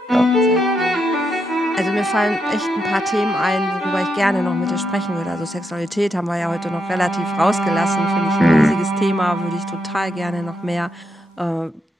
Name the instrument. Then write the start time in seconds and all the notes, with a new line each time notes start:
viola
0.09 B3
0.33 A4
0.56 G4
0.78 F#4
0.96 E4
1.13 D4
1.31 F#4
1.48 E4
1.74 F#4
1.99 G4
2.23 F#4
2.43 D4
2.62 E4
2.82 F#4
3.00 G4
3.82 D4
4.22 B3
4.65 G3
6.40 G3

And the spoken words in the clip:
Ja. Sehr cool also mir fallen echt ein paar Themen ein, worüber ich gerne noch mit dir sprechen würde. Also Sexualität haben wir ja heute noch relativ rausgelassen, finde ich ein mhm. riesiges Thema, würde ich total gerne noch mehr äh,